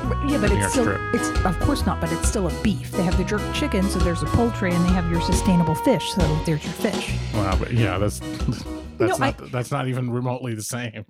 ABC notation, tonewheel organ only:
X:1
M:4/4
L:1/8
Q:"Swing" 1/4=136
K:B
V:1 name="Tonewheel organ"
z [B,DFB] z [B,DFB] z [B,DFB] [FB] [B,DFB] | z [B,EGB] z [B,EGB] z [B,EGB] [GB] [B,EGB] | z [CEGc] z [CEGc] z [CEGc] [Gc] [CEGc] | [CFAc] z3 [CFAc] z3 |
z [DFBd] z [DFBd] z [DFBd] z [DFBd] | z [D=GAd] z [DGAd] z [DGAd] z [DGAd] |]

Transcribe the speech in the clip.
Yeah, but New it's still strip. it's of course not, but it's still a beef. They have the jerk chicken, so there's a poultry, and they have your sustainable fish, so there's your fish. Wow, but yeah, that's that's No, not that's not even remotely the same.